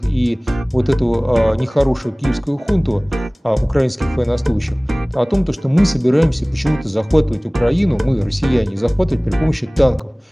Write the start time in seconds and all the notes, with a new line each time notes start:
0.03 G1, kick, closed hi-hat
0.26 closed hi-hat
0.47 A#1 F3 A#3 D4 G4, kick, closed hi-hat
0.70 G1, closed hi-hat
0.92 A1, kick, cross-stick, closed hi-hat
1.14 G1, muted clean electric guitar stroke, closed hi-hat
1.35 F1 F3 A#3 D4 G4, kick, closed hi-hat
1.58 cross-stick, closed hi-hat
1.79 kick, closed hi-hat
2.03 closed hi-hat
2.24 F3 A#3 D4 G4, kick, closed hi-hat
2.47 closed hi-hat
2.68 G1, kick, cross-stick, closed hi-hat
2.91 closed hi-hat
3.12 F3 A#3 D4 G4, kick, closed hi-hat
3.35 closed hi-hat
3.56 C2, kick, closed hi-hat
3.80 closed hi-hat
4.00 D#2 D#3 A#3 C4 G4, kick, closed hi-hat
4.24 C2, closed hi-hat
4.46 D2, kick, cross-stick, closed hi-hat
4.68 C2, muted clean electric guitar stroke, closed hi-hat
4.89 A#1 D#3 A#3 C4 G4, kick, closed hi-hat
5.12 cross-stick, closed hi-hat
5.33 kick, closed hi-hat
5.56 closed hi-hat
5.77 D#3 A#3 C4 G4, kick, closed hi-hat
6.01 closed hi-hat
6.22 C2, kick, cross-stick, closed hi-hat
6.44 closed hi-hat
6.66 D#3 A#3 C4 G4, kick, closed hi-hat
6.88 closed hi-hat
7.10 G1, kick, closed hi-hat
7.33 closed hi-hat
7.54 A#1 F3 A#3 D4 G4, kick, closed hi-hat
7.78 G1, closed hi-hat
7.99 A1, kick, cross-stick, closed hi-hat
8.21 G1, muted clean electric guitar stroke, closed hi-hat
8.43 F1 F3 A#3 D4 G4, kick, closed hi-hat
8.66 cross-stick, closed hi-hat
8.87 G1, kick, closed hi-hat
9.10 A1, closed hi-hat
9.32 A#1 F3 A#3 D4 G4, kick, closed hi-hat
9.55 closed hi-hat
9.76 D2, kick, snare, closed hi-hat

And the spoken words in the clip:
и вот эту а, нехорошую киевскую хунту а, украинских военнослужащих, о том, то, что мы собираемся почему-то захватывать Украину, мы, россияне, захватывать при помощи танков.